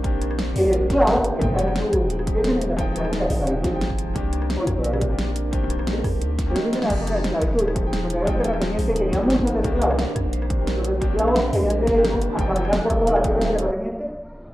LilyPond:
<<
  \new Staff \with { instrumentName = "Vibraphone" } { \time 4/4 \key f \minor \tempo 4 = 175 d'8 r8 c''8 r8 bes'8 r8 g'8 r8 | c''8 r8 aes'8 r8 ees'8 r8 c''8 r8 | aes'8 r8 ees'8 r8 c''8 r8 aes'8 r8 | d'8 r8 c''8 r8 bes'8 r8 d'8 r8 |
c''8 r8 bes'8 r8 d'8 r8 ees''8 r8 | ees'8 ees'8 c''8 r8 aes'8 r8 ees'8 ees'8 | c''8 r8 aes'8 r8 ees'8 r8 c''8 r8 | bes'8 r8 d'8 d'8 c''8 r8 bes'8 r8 |
d'8 d'8 r4 bes'8 r8 g'8 r8 | c''8 r8 aes'8 r8 ees'8 c''8 c''8 r8 | }
  \new Staff \with { instrumentName = "Grand piano" } { \time 4/4 \key f \minor <ees bes c' d' g'>2~ <ees bes c' d' g'>8 <ees bes c' d' g'>16 <ees bes c' d' g'>4~ <ees bes c' d' g'>16 | <f aes c' ees' g''>2~ <f aes c' ees' g''>8 <f aes c' ees' g'>16 <f aes c' ees' g'>4~ <f aes c' ees' g'>16 | <f aes c' ees' g''>2~ <f aes c' ees' g''>8 <f aes c' ees' g'>16 <f aes c' ees' g''>4~ <f aes c' ees' g''>16 | <ees bes c' d' g'>2~ <ees bes c' d' g'>8 <ees bes c' d' g'>16 <ees bes c' d' g'>4~ <ees bes c' d' g'>16 |
<ees bes c' d' g'>2~ <ees bes c' d' g'>8 r16 <ees bes c' g'>4~ <ees bes c' g'>16 | <f aes c' ees' g'>2~ <f aes c' ees' g'>8 <f aes c' ees' g'>16 <f aes c' ees' g''>4~ <f aes c' ees' g''>16 | <f aes c' ees' g''>2~ <f aes c' ees' g''>8 <f aes c' ees' g'>16 <f aes c' ees' g'>4~ <f aes c' ees' g'>16 | <ees bes c' d' g'>2~ <ees bes c' d' g'>8 <ees bes c' d' g'>16 <ees bes c' d' g'>4~ <ees bes c' d' g'>16 |
<ees bes c' d' g'>2~ <ees bes c' d' g'>8 r16 <ees bes c' d' g'>4~ <ees bes c' d' g'>16 | <f aes c' ees' g''>2~ <f aes c' ees' g''>8 <f aes c' ees' g'>16 <f aes c' ees' g'>4~ <f aes c' ees' g'>16 | }
  \new Staff \with { instrumentName = "808-style bass" } { \clef bass \time 4/4 \key f \minor bes,,4. f,16 bes,,8. g,,4~ g,,16 r16 | f,,4~ f,,16 r16 bes,,16 ees,,2~ ees,,16~ | ees,,4. bes,,16 ees,,8. aes,,4. | c,4~ c,16 r16 f,16 bes,,2~ bes,,16~ |
bes,,4. f,16 bes,,16 d,4 r4 | f,,4~ f,,16 r16 bes,,16 ees,,2~ ees,,16~ | ees,,4. bes,,16 ees,,8. aes,,4. | c,4~ c,16 r16 f,16 bes,,2~ bes,,16~ |
bes,,4. f,16 bes,,8. g,,4~ g,,16 r16 | f,,4~ f,,16 r16 bes,,16 ees,,2~ ees,,16 | }
  \new DrumStaff \with { instrumentName = "Drums" } \drummode { \time 4/4 <hh bd>8 <hh ss>16 ss16 <hh sn>8 hho8 hh8 <hh bd sn>8 <hh sn>16 bd16 hh8 | <hh bd>8 <hh ss>16 ss16 <hh sn>8 <hh bd ss>8 hh16 ss16 <hh bd>8 <hh sn>8 hh8 | <hh bd>8 <hh ss>16 ss16 <hh sn>8 hho8 hh8 <hh bd sn>8 <hh sn>16 bd16 hh8 | <hh bd>8 <hh ss>16 ss16 <hh sn>8 <hh bd ss>8 hh16 ss16 <hh bd>8 <hh sn>8 hh8 |
<hh bd>8 <hh ss>16 ss16 <hh sn>8 <hho bd ss>8 hh8 <hh bd sn>8 <hh sn>8 <hh sn>16 sn16 | <cymc hh bd>8 <hh ss>16 ss16 <hh sn>8 <hh bd ss>8 hh16 ss16 <hh bd>8 <hh sn>8 hh8 | <hh bd>8 <hh ss>16 ss16 <hh sn>8 hho8 hh8 <hh bd sn>8 <hh sn>16 bd16 hh8 | <hh bd>8 <hh ss>16 ss16 <hh sn>8 <hh bd ss>8 hh16 ss16 <hh bd>8 <hh sn>8 hh8 |
<hh bd>8 <hh ss>16 ss16 <hh sn>8 hho8 hh8 <hh bd sn>8 <hh sn>16 bd16 hh8 | <hh bd>8 <hh ss>16 ss16 <hh sn>8 <hh bd ss>8 hh16 ss16 <hh bd>8 <hh sn>8 hh8 | }
>>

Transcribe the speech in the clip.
el esclavo está en su, piensen en la, época de esclavitud, hoy todavía, ¿sí? pero piensen en la época de esclavitud, donde había un terrateniente y tenía muchos esclavos. ¿Los esclavos tenían derecho a caminar por toda la tierra del terrateniente?